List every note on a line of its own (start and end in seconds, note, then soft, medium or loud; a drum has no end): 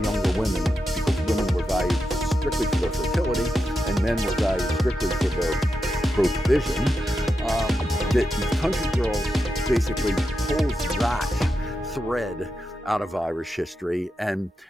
0.00 0.10 D#1 loud
0.00 11.40 D#4 medium
0.00 11.46 D#4 medium
0.00 0.09 D#4 medium
0.00 4.82 A#4 medium
0.00 11.42 A#4 medium
0.00 11.42 D#5 medium
0.00 1.93 A#5 medium
0.00 snare medium
0.00 open hi-hat loud
0.04 tambourine loud
0.14 0.20 D#1 medium
0.14 0.22 D#4 medium
0.14 closed hi-hat medium
0.14 tambourine medium
0.24 0.32 A#4 medium
0.24 kick loud
0.24 snare loud
0.24 closed hi-hat medium
0.35 0.41 D#1 medium
0.35 0.40 D#4 medium
0.35 closed hi-hat soft
0.35 high bongo soft
0.45 0.51 A#1 loud
0.45 open hi-hat loud
0.45 tambourine loud
0.55 0.62 D#1 medium
0.55 0.61 D#4 medium
0.55 closed hi-hat medium
0.55 tambourine medium
0.66 0.71 D#4 medium
0.66 kick loud
0.66 closed hi-hat medium
0.66 high bongo medium
0.76 0.82 D#1 medium
0.76 0.84 D#4 medium
0.76 closed hi-hat soft
0.86 0.93 D#1 loud
0.86 0.94 A#4 medium
0.86 open hi-hat loud
0.86 tambourine loud
0.96 1.03 D#1 loud
0.96 1.02 D#4 medium
0.96 closed hi-hat medium
0.96 tambourine medium
1.07 kick loud
1.07 snare loud
1.07 closed hi-hat medium
1.07 high bongo soft
1.18 1.24 D#2 medium
1.18 1.23 D#4 medium
1.28 1.34 D#2 loud
1.28 1.33 D#4 medium
1.28 open hi-hat loud
1.28 tambourine loud
1.38 1.44 D#1 medium
1.38 1.46 D#4 medium
1.38 closed hi-hat medium
1.38 tambourine medium
1.38 high bongo medium
1.49 1.56 A#4 medium
1.49 kick loud
1.49 closed hi-hat medium
1.59 1.65 D#1 medium
1.59 1.64 D#4 medium
1.69 1.76 D#1 loud
1.69 open hi-hat loud
1.69 tambourine medium
1.79 1.86 D#1 loud
1.79 1.85 D#4 medium
1.79 11.42 G#5 medium
1.79 closed hi-hat medium
1.79 tambourine medium
1.79 high bongo soft
1.90 1.95 D#4 medium
1.90 kick loud
1.90 snare loud
1.90 closed hi-hat medium
1.90 tambourine soft
2.00 2.07 D#1 medium
2.00 2.08 D#4 medium
2.00 closed hi-hat soft
2.10 2.17 D#1 loud
2.10 2.19 A#4 medium
2.10 open hi-hat loud
2.10 tambourine loud
2.10 high bongo medium
2.21 2.27 E1 medium
2.21 2.26 D#4 medium
2.21 closed hi-hat medium
2.21 tambourine medium
2.31 kick loud
2.31 closed hi-hat medium
2.31 tambourine soft
2.42 2.48 D#1 medium
2.42 2.47 D#4 medium
2.42 closed hi-hat soft
2.52 2.58 D#1 loud
2.52 2.57 D#4 medium
2.52 open hi-hat loud
2.52 tambourine loud
2.52 high bongo soft
2.62 2.69 D#1 medium
2.62 2.70 D#4 medium
2.62 closed hi-hat medium
2.62 tambourine medium
2.73 2.81 A#4 medium
2.73 kick loud
2.73 snare loud
2.73 closed hi-hat medium
2.73 tambourine soft
2.83 2.89 D#1 medium
2.83 2.88 D#4 medium
2.83 high bongo medium
2.93 3.00 D#1 loud
2.93 open hi-hat loud
2.93 tambourine medium
3.04 3.10 D#1 medium
3.04 3.09 D#4 medium
3.04 closed hi-hat medium
3.04 tambourine medium
3.14 3.19 D#4 medium
3.14 kick loud
3.14 closed hi-hat medium
3.14 tambourine soft
3.24 3.31 D#1 medium
3.24 3.32 D#4 medium
3.24 high bongo soft
3.34 3.41 D#1 loud
3.34 3.43 A#4 medium
3.34 snare medium
3.34 open hi-hat loud
3.34 tambourine loud
3.45 3.51 D#1 medium
3.45 3.50 D#4 medium
3.45 closed hi-hat medium
3.45 tambourine medium
3.56 kick loud
3.56 snare loud
3.56 closed hi-hat medium
3.56 high bongo medium
3.66 3.72 D#1 medium
3.66 3.71 D#4 medium
3.66 closed hi-hat soft
3.76 3.82 A#1 loud
3.76 3.81 D#4 medium
3.76 open hi-hat loud
3.76 tambourine loud
3.87 3.93 D#1 medium
3.87 3.94 D#4 medium
3.87 closed hi-hat medium
3.87 tambourine medium
3.97 4.05 A#4 medium
3.97 kick loud
3.97 closed hi-hat medium
3.97 high bongo soft
4.07 4.13 D#1 medium
4.07 4.13 D#4 medium
4.07 closed hi-hat soft
4.18 4.24 D#1 loud
4.18 4.21 D#4 loud
4.18 open hi-hat loud
4.18 tambourine medium
4.28 4.34 D#1 loud
4.28 4.31 A#4 loud
4.28 closed hi-hat medium
4.28 tambourine medium
4.28 high bongo medium
4.38 4.41 D#4 medium
4.38 kick loud
4.38 snare loud
4.38 closed hi-hat medium
4.38 tambourine soft
4.49 4.55 D#1 medium
4.49 4.52 E4 medium
4.59 4.65 D#1 loud
4.59 4.67 D#5 medium
4.59 open hi-hat loud
4.59 tambourine loud
4.69 4.76 D#2 medium
4.69 4.72 G4 medium
4.69 closed hi-hat medium
4.69 tambourine medium
4.69 high bongo soft
4.80 11.44 G#4 medium
4.80 kick loud
4.80 closed hi-hat medium
4.80 tambourine soft
4.80 high bongo soft
4.90 4.96 D#1 medium
4.90 4.95 D#4 medium
5.00 5.07 D#1 loud
5.00 5.06 D#4 medium
5.00 open hi-hat loud
5.00 tambourine medium
5.11 5.17 D#1 medium
5.11 5.19 D#4 medium
5.11 closed hi-hat medium
5.11 tambourine medium
5.11 high bongo medium
5.21 5.29 A#4 medium
5.21 kick loud
5.21 snare loud
5.21 closed hi-hat medium
5.21 tambourine soft
5.31 5.38 D#1 medium
5.31 5.37 D#4 medium
5.31 closed hi-hat soft
5.42 5.48 D#1 loud
5.42 open hi-hat loud
5.42 tambourine medium
5.52 5.58 E1 medium
5.52 5.57 D#4 medium
5.52 closed hi-hat medium
5.52 tambourine medium
5.52 high bongo soft
5.62 5.68 D#4 medium
5.62 kick loud
5.62 closed hi-hat medium
5.62 tambourine soft
5.73 5.79 D#1 medium
5.73 5.81 D#4 medium
5.73 closed hi-hat soft
5.82 5.89 D#1 loud
5.82 5.91 A#4 medium
5.82 open hi-hat loud
5.82 tambourine medium
5.82 high bongo medium
5.93 6.00 D#1 medium
5.93 5.99 D#4 medium
5.93 closed hi-hat medium
5.93 tambourine medium
6.04 kick loud
6.04 snare loud
6.04 closed hi-hat medium
6.04 tambourine soft
6.14 6.20 D#1 medium
6.14 6.19 D#4 medium
6.24 6.31 D#1 loud
6.24 6.30 D#4 medium
6.24 open hi-hat loud
6.24 tambourine loud
6.24 high bongo soft
6.35 6.41 D#1 medium
6.35 6.43 D#4 medium
6.35 closed hi-hat medium
6.45 6.53 A#4 medium
6.45 kick loud
6.45 closed hi-hat medium
6.45 tambourine soft
6.55 6.62 D#1 medium
6.55 6.61 D#4 medium
6.55 high bongo medium
6.66 6.72 D#1 loud
6.66 snare medium
6.66 open hi-hat loud
6.66 tambourine medium
6.76 6.82 D#1 medium
6.76 6.81 D#4 medium
6.76 closed hi-hat medium
6.76 tambourine medium
6.86 6.92 D#4 medium
6.86 kick loud
6.86 snare loud
6.86 closed hi-hat medium
6.86 tambourine soft
6.97 7.03 D#1 medium
6.97 7.05 D#4 medium
6.97 closed hi-hat soft
6.97 high bongo soft
7.07 7.13 A#1 loud
7.07 7.15 A#4 medium
7.07 open hi-hat loud
7.07 tambourine medium
7.18 7.24 D#1 medium
7.18 7.23 D#4 medium
7.18 closed hi-hat medium
7.18 tambourine medium
7.28 kick loud
7.28 closed hi-hat medium
7.28 tambourine soft
7.28 high bongo medium
7.38 7.45 D#1 medium
7.38 7.44 D#4 medium
7.38 closed hi-hat soft
7.48 7.55 D#1 loud
7.48 7.54 D#4 medium
7.48 open hi-hat loud
7.48 tambourine medium
7.59 7.65 D#1 loud
7.59 7.67 D#4 medium
7.59 closed hi-hat medium
7.59 tambourine medium
7.69 7.77 A#4 medium
7.69 kick loud
7.69 snare loud
7.69 closed hi-hat medium
7.69 high bongo soft
7.80 7.86 D#2 medium
7.80 7.85 D#4 medium
7.80 zap medium
7.90 7.96 D#2 loud
7.90 open hi-hat loud
7.90 tambourine loud
8.00 8.07 D#1 loud
8.00 8.06 D#4 medium
8.00 closed hi-hat medium
8.00 tambourine soft
8.00 high bongo medium
8.11 8.16 D#4 medium
8.11 kick loud
8.11 closed hi-hat medium
8.11 tambourine soft
8.21 8.27 D#1 medium
8.21 8.29 D#4 medium
8.31 8.38 D#1 loud
8.31 8.39 A#4 medium
8.31 open hi-hat loud
8.31 tambourine medium
8.42 8.48 D#1 loud
8.42 8.47 D#4 medium
8.42 closed hi-hat medium
8.42 tambourine medium
8.42 high bongo soft
8.52 kick loud
8.52 snare loud
8.52 closed hi-hat medium
8.52 tambourine soft
8.62 8.69 D#1 medium
8.62 8.68 D#4 medium
8.62 closed hi-hat soft
8.73 8.79 D#1 loud
8.73 8.78 D#4 medium
8.73 open hi-hat loud
8.73 tambourine medium
8.73 high bongo medium
8.83 8.89 E1 medium
8.83 8.91 D#4 medium
8.83 closed hi-hat medium
8.83 tambourine soft
8.93 9.01 A#4 medium
8.93 kick loud
8.93 closed hi-hat medium
8.93 tambourine soft
9.04 9.10 D#1 medium
9.04 9.09 D#4 medium
9.04 closed hi-hat soft
9.13 9.20 D#1 loud
9.13 open hi-hat loud
9.13 tambourine medium
9.13 high bongo soft
9.24 9.31 D#1 medium
9.24 9.30 D#4 medium
9.24 closed hi-hat medium
9.24 tambourine medium
9.34 9.40 D#4 medium
9.34 kick loud
9.34 snare loud
9.34 closed hi-hat medium
9.34 tambourine soft
9.45 9.51 D#1 medium
9.45 9.53 D#4 medium
9.45 high bongo medium
9.56 9.62 D#1 loud
9.56 9.63 A#4 medium
9.56 open hi-hat loud
9.56 tambourine medium
9.66 9.72 D#1 loud
9.66 9.71 D#4 medium
9.66 closed hi-hat medium
9.66 tambourine medium
9.76 kick loud
9.76 closed hi-hat medium
9.76 tambourine soft
9.87 9.93 D#1 medium
9.87 9.92 D#4 medium
9.87 high bongo soft
9.97 10.03 D#1 loud
9.97 10.02 D#4 medium
9.97 snare medium
9.97 open hi-hat loud
9.97 tambourine medium
10.07 10.13 D#1 loud
10.07 10.15 D#4 medium
10.07 closed hi-hat medium
10.07 tambourine medium
10.18 10.25 A#4 medium
10.18 kick loud
10.18 snare loud
10.18 closed hi-hat medium
10.18 tambourine soft
10.18 high bongo medium
10.28 10.34 D#1 medium
10.28 10.33 D#4 medium
10.28 closed hi-hat soft
10.38 10.44 A#1 loud
10.38 open hi-hat loud
10.38 tambourine loud
10.49 10.55 D#1 medium
10.49 10.54 D#4 medium
10.49 closed hi-hat medium
10.49 tambourine soft
10.59 10.64 D#4 medium
10.59 kick loud
10.59 closed hi-hat medium
10.59 high bongo soft
10.69 10.76 D#1 medium
10.69 10.77 D#4 medium
10.69 closed hi-hat soft
10.79 10.86 D#1 loud
10.79 10.83 D4 loud
10.79 open hi-hat loud
10.79 tambourine medium
10.90 10.96 D#1 medium
10.90 10.93 D#4 loud
10.90 closed hi-hat medium
10.90 tambourine medium
10.90 high bongo medium
11.00 11.06 D#4 medium
11.00 kick loud
11.00 snare loud
11.00 closed hi-hat medium
11.11 11.17 D#1 medium
11.11 11.19 D#4 medium
11.21 11.27 D#1 loud
11.21 11.26 D4 medium
11.21 open hi-hat loud
11.21 tambourine loud
11.31 11.38 A#1 medium
11.31 closed hi-hat medium
11.31 tambourine medium
11.31 high bongo soft
11.42 11.61 D#1 loud
11.42 13.03 D#4 medium
11.42 11.61 D#4 loud
11.42 kick loud
11.42 snare loud
11.42 clap medium
11.42 impact medium
11.48 13.03 A#4 medium
11.54 13.03 D#5 medium
11.60 13.03 A#5 medium